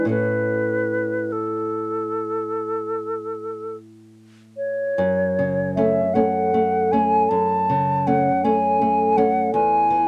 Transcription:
0.05 A2 A3
0.09 C#4 B4
1.32 A4
4.57 C#5
4.98 F#2
5.39 C#3
5.75 A3 C#4 E5
6.14 A3 C#4 F#5
6.54 A3
6.92 A3 C#4 G#5
7.29 F#2 A5
7.70 C#3
8.07 A3 C#4 F#5
8.44 A3 C#4 G#5
8.82 A3
9.17 A3 C#4 F#5
9.54 E2 G#5
9.90 E3

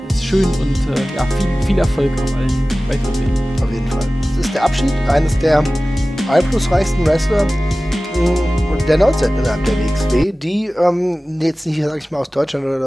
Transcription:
Already playing: C4
0.10 F1 A#3, kick, closed hi-hat, crash
0.43 C4 F4 G#4, closed hi-hat
0.53 C4, closed hi-hat
0.75 kick, open hi-hat
0.97 D#4, snare, clap, closed hi-hat
1.09 finger snap
1.18 F#1, closed hi-hat
1.30 F4 G#4 C5, closed hi-hat
1.40 C#4, closed hi-hat
1.62 kick, closed hi-hat
1.84 F1 C4, kick, closed hi-hat
2.17 C4 F4 G#4, closed hi-hat
2.27 closed hi-hat
2.49 kick, open hi-hat
2.71 F1 A#3, snare, clap, closed hi-hat
2.92 finger snap, closed hi-hat
3.04 C4 F4 G#4, closed hi-hat
3.14 C4, closed hi-hat
3.26 kick
3.36 closed hi-hat
3.58 F1 A#3, kick, closed hi-hat
3.91 C4 F4 G#4, closed hi-hat
4.01 C4, closed hi-hat
4.23 kick, open hi-hat
4.45 D#4, snare, clap, closed hi-hat
4.56 finger snap
4.66 F#1, closed hi-hat
4.78 C4 F4 G#4, closed hi-hat
4.88 D#4, closed hi-hat
5.10 kick, closed hi-hat
5.32 F1 C#4, kick, closed hi-hat
5.65 C4 F4 G#4, finger snap, closed hi-hat
5.75 closed hi-hat
5.97 kick, open hi-hat
6.19 C4, snare, clap, closed hi-hat
6.40 F1, finger snap, closed hi-hat
6.52 closed hi-hat
6.62 F4, closed hi-hat
6.74 C4 F4 G#4, kick
6.84 closed hi-hat
7.06 G#1 D#4 G#4 D#5 C6, kick, closed hi-hat
7.39 C4 D#4 G#4, closed hi-hat
7.49 F4, closed hi-hat
7.71 kick, open hi-hat
7.93 F4, snare, clap, closed hi-hat
8.04 finger snap
8.14 A#1, closed hi-hat
8.26 C4 D#4 G#4, closed hi-hat
8.36 closed hi-hat
8.58 kick, closed hi-hat
8.80 G#1 D#4, kick, closed hi-hat
9.02 C4
9.13 C4 D#4 G#4, closed hi-hat
9.23 closed hi-hat
9.45 kick, open hi-hat
9.66 G#1, snare, clap, closed hi-hat
9.88 finger snap, closed hi-hat
10.00 C4 D#4 G#4, closed hi-hat
10.10 C4, closed hi-hat

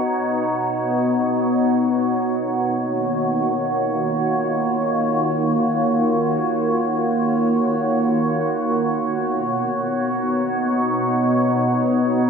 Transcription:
Already playing: B2 B3 D#4 F#4 C#5
2.20 D#3
2.55 A#3
3.56 F4
8.90 B2
9.66 B3
9.96 D#4

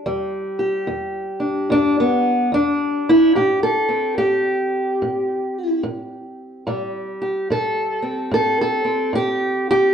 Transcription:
0.06 E2 G3
0.59 G4
0.87 E2
1.40 D4
1.70 E2 D4
2.00 B3
2.52 E2 D4
3.09 E4
3.35 A2 G4
3.63 A4
3.89 C4
4.18 A2 G4
5.02 A2
5.83 A2
6.67 A2 G3
7.22 G4
7.50 A2 A4
8.02 C4
8.31 A2 A4
8.61 A4
8.85 C4
9.13 A2 G4
9.71 G4

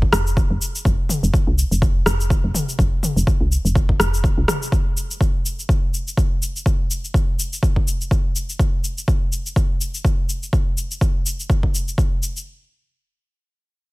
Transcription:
0.02 kick
0.13 F1, cross-stick, shaker
0.27 shaker
0.37 kick, shaker
0.50 F1
0.62 shaker
0.75 shaker
0.85 F1, kick, shaker
1.09 mid tom, shaker
1.23 F1, shaker
1.34 kick, shaker
1.47 C2
1.58 shaker
1.71 F1, shaker
1.82 kick, shaker
2.06 F1, cross-stick, shaker
2.20 shaker
2.30 kick, shaker
2.44 F1
2.55 mid tom, shaker
2.69 shaker
2.79 F1, kick, shaker
3.03 mid tom, shaker
3.16 F1, shaker
3.27 kick, shaker
3.41 C2
3.52 shaker
3.65 F1, shaker
3.75 kick, shaker
3.89 kick
4.00 F1, cross-stick, shaker
4.14 shaker
4.24 kick, shaker
4.38 C2
4.48 cross-stick, mid tom, shaker
4.63 shaker
4.72 kick, shaker
4.97 shaker
5.11 shaker
5.21 kick, shaker
5.46 shaker
5.59 shaker
5.69 kick, shaker
5.94 shaker
6.08 shaker
6.17 kick, shaker
6.42 shaker
6.56 shaker
6.66 kick, shaker
6.91 shaker
7.05 shaker
7.14 kick, shaker
7.39 shaker
7.53 shaker
7.63 kick, shaker
7.76 kick
7.88 shaker
8.01 shaker
8.11 kick, shaker
8.36 shaker
8.49 shaker
8.59 kick, shaker
8.84 shaker
8.98 shaker
9.08 kick, shaker
9.32 shaker
9.46 shaker
9.56 kick, shaker
9.81 shaker
9.94 shaker
10.05 kick, shaker
10.29 shaker
10.43 shaker
10.53 kick, shaker
10.78 shaker
10.91 shaker
11.01 kick, shaker
11.26 shaker
11.40 shaker
11.50 kick, shaker
11.63 kick
11.75 shaker
11.88 shaker
11.98 kick, shaker
12.23 shaker
12.37 shaker

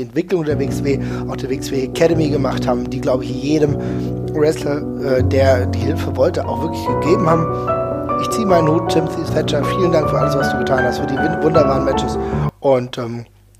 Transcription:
0.50 B1
0.69 D4
0.90 B3
1.10 F#4
1.52 D4
1.72 B3
1.93 F#4
2.12 B1
2.31 D4
2.52 B3
2.72 F#4
3.10 D4
3.29 B3
3.49 F#4
3.68 B1
3.87 D4
4.06 B3
4.24 F#4
4.61 D4
4.81 B3
5.00 F#4
5.19 F#1
5.40 C#4
5.60 A#3
5.81 E4
6.24 C#4
6.44 A#3 A#4 A#5
6.69 E4
6.86 B1 B4 B5
7.06 D4 C#5 C#6
7.27 B3 D5 D6
7.49 F#4
7.67 E5 E6
7.91 D4
8.09 B3 D5 D6
8.31 F#4
8.49 A#1 C#5 A#5 C#6
8.69 E4
8.86 C#4 F#4 D5 F#5
9.08 F#4
9.27 B1
9.46 D4
9.63 B3 C#5 C#6
9.84 F#4
10.03 D2 D5 D6
10.21 D4 E5 E6
10.40 A3 F#5 F#6
10.62 F#4
10.78 G5 G6
10.99 D4
11.17 A3 F#5 F#6
11.38 F#4
11.54 C#2 E5 C#6 E6
11.76 E4
11.93 A3 A4 F#5 A5
12.14 G4
12.32 D2

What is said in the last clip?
Entwicklung der WXW, auch der WXW Academy gemacht haben, die, glaube ich, jedem Wrestler, äh, der die Hilfe wollte, auch wirklich gegeben haben. Ich ziehe meinen Hut, Timothy Thatcher. Vielen Dank für alles, was du getan hast, für die wunderbaren Matches. Und ähm,